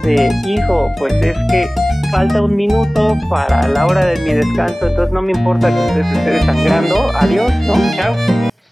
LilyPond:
<<
  \new Staff \with { instrumentName = "Fiddle" } { \time 4/4 \key bes \mixolydian \tempo 4 = 226 r1 | r1 | r1 | r1 |
r1 | r4. c''8 bes'8 aes'8 c''8 ees''8 | d''8 ees''8 d''8 f''8 ees''8 d''8 f''8 ges''8 | g''8 f''8 \tuplet 3/2 { g''8 aes''8 f''8 } ees''8 d''8 c''8 ces''8 | }
  \new Staff \with { instrumentName = "Steel-string acoustic guitar" } { \time 4/4 \key bes \mixolydian << { d''8 f''8 aes''8 g''8 f''4. ees''8 | d''8 ees''8 e''8 f''8 ees''8 f''8 ges''8 aes''8 | g''8 ees''8 r4 g''8 bes'8 ees''8 g''8 | a''8 g''8 f''8 ees''8 f''8 ees''8 d''8 des''8 |
d''8 c''8 aes'8 d''4. r4 | r4 <d bes d' f'>4 r4 <d bes d' f'>4 | r4 <g bes ees' g'>8 <ees' g'>8 r4 <g bes ees' g'>8 <ees' g'>8 | r4 <g bes ees' g'>8 <ees' g'>8 r4 <g bes ees' g'>4 | } \\ { r1 | r1 | r1 | r1 |
r1 | bes,2 f,2 | ees2 bes,2 | ees2 bes,2 | } >> }
  \new Staff \with { instrumentName = "Upright bass" } { \clef bass \time 4/4 \key bes \mixolydian bes,,2 f,,2 | aes,,4 bes,,4 c,4 d,4 | ees,2 d,4 ees,4 | f,4 ees,4 d,4 c,4 |
bes,,2 f,,2 | bes,,2 f,2 | ees,2 bes,,2 | ees,2 bes,,2 | }
>>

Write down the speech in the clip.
de, hijo, pues es que falta un minuto para la hora de mi descanso, entonces no me importa que usted se esté desangrando, adiós, ¿no? Chao.